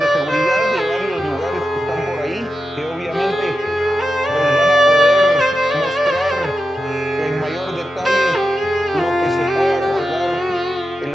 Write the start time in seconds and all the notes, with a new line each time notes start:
Already playing: F2 C3 F3 D5
0.30 C5
0.56 F3
0.77 G#4
1.13 G4
1.18 F2
1.30 G4
1.42 G#4
1.81 C3
2.43 F3
3.05 F3
3.13 G4
3.31 G#4
3.58 G#4
3.66 F2
4.00 C5
4.25 C3 D5
4.89 F3
5.40 C5
5.51 F3 C5
5.71 D5
5.84 C5
5.96 D5
6.07 C5
6.14 F2 D5
6.30 C5
6.44 G#4
6.58 G4
6.76 C3 G#4
7.38 F3
8.00 F3
8.05 C5
8.37 G4
8.57 G#4
8.63 F2
8.87 G4
8.98 F4
9.25 C3
9.48 G4
9.81 G4
9.86 F3
9.98 F4
10.41 F#4
10.49 F3 F4
10.64 F#4
10.76 F4